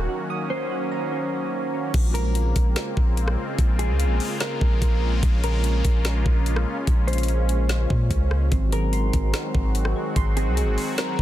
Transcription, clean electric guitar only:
0, 0, Header, 1, 2, 480
1, 0, Start_track
1, 0, Key_signature, -5, "minor"
1, 0, Tempo, 410959
1, 348, Time_signature, 4, 2, 24, 8
1, 13097, End_track
2, 0, Start_track
2, 0, Title_t, "Clean electric guitar"
2, 0, Program_c, 0, 27
2, 0, Note_on_c, 0, 70, 73
2, 305, Note_off_c, 0, 70, 0
2, 585, Note_on_c, 0, 72, 74
2, 2220, Note_off_c, 0, 72, 0
2, 2501, Note_on_c, 0, 70, 81
2, 4138, Note_off_c, 0, 70, 0
2, 4425, Note_on_c, 0, 68, 76
2, 5103, Note_off_c, 0, 68, 0
2, 5149, Note_on_c, 0, 70, 89
2, 6062, Note_off_c, 0, 70, 0
2, 6351, Note_on_c, 0, 70, 72
2, 7983, Note_off_c, 0, 70, 0
2, 8263, Note_on_c, 0, 72, 83
2, 9898, Note_off_c, 0, 72, 0
2, 10192, Note_on_c, 0, 70, 77
2, 11823, Note_off_c, 0, 70, 0
2, 12109, Note_on_c, 0, 68, 79
2, 12785, Note_off_c, 0, 68, 0
2, 12831, Note_on_c, 0, 70, 89
2, 13097, Note_off_c, 0, 70, 0
2, 13097, End_track
0, 0, End_of_file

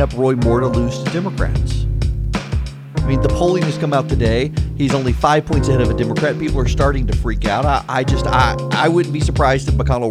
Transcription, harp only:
0, 0, Header, 1, 2, 480
1, 0, Start_track
1, 0, Key_signature, -5, "minor"
1, 0, Tempo, 638298
1, 315, Time_signature, 4, 2, 24, 8
1, 7482, End_track
2, 0, Start_track
2, 0, Title_t, "Harp"
2, 0, Program_c, 0, 46
2, 0, Note_on_c, 0, 49, 72
2, 0, Note_on_c, 0, 56, 62
2, 0, Note_on_c, 0, 58, 63
2, 0, Note_on_c, 0, 60, 69
2, 0, Note_on_c, 0, 65, 82
2, 273, Note_off_c, 0, 49, 0
2, 282, Note_on_c, 0, 49, 71
2, 291, Note_off_c, 0, 56, 0
2, 300, Note_on_c, 0, 56, 64
2, 316, Note_off_c, 0, 58, 0
2, 319, Note_on_c, 0, 58, 69
2, 327, Note_off_c, 0, 60, 0
2, 333, Note_off_c, 0, 65, 0
2, 337, Note_on_c, 0, 60, 66
2, 355, Note_on_c, 0, 65, 81
2, 2216, Note_on_c, 0, 51, 74
2, 2225, Note_off_c, 0, 56, 0
2, 2234, Note_on_c, 0, 56, 65
2, 2250, Note_off_c, 0, 58, 0
2, 2252, Note_off_c, 0, 65, 0
2, 2253, Note_on_c, 0, 58, 70
2, 2268, Note_off_c, 0, 60, 0
2, 2271, Note_on_c, 0, 60, 73
2, 2273, Note_off_c, 0, 49, 0
2, 2289, Note_on_c, 0, 66, 80
2, 4119, Note_off_c, 0, 51, 0
2, 4128, Note_on_c, 0, 51, 74
2, 4137, Note_off_c, 0, 56, 0
2, 4146, Note_on_c, 0, 56, 69
2, 4152, Note_off_c, 0, 66, 0
2, 4162, Note_off_c, 0, 58, 0
2, 4165, Note_on_c, 0, 58, 71
2, 4179, Note_off_c, 0, 60, 0
2, 4182, Note_on_c, 0, 60, 68
2, 4201, Note_on_c, 0, 66, 88
2, 6040, Note_on_c, 0, 49, 70
2, 6049, Note_off_c, 0, 56, 0
2, 6058, Note_on_c, 0, 56, 63
2, 6068, Note_off_c, 0, 66, 0
2, 6074, Note_off_c, 0, 58, 0
2, 6077, Note_on_c, 0, 58, 67
2, 6085, Note_off_c, 0, 60, 0
2, 6094, Note_on_c, 0, 60, 72
2, 6113, Note_off_c, 0, 51, 0
2, 6113, Note_on_c, 0, 65, 83
2, 7482, Note_off_c, 0, 49, 0
2, 7482, Note_off_c, 0, 56, 0
2, 7482, Note_off_c, 0, 58, 0
2, 7482, Note_off_c, 0, 60, 0
2, 7482, Note_off_c, 0, 65, 0
2, 7482, End_track
0, 0, End_of_file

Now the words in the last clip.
up Roy Moore to lose to Democrats. I mean, the polling has come out today. He's only five points ahead of a Democrat. People are starting to freak out. I, I just, I, I wouldn't be surprised if McConnell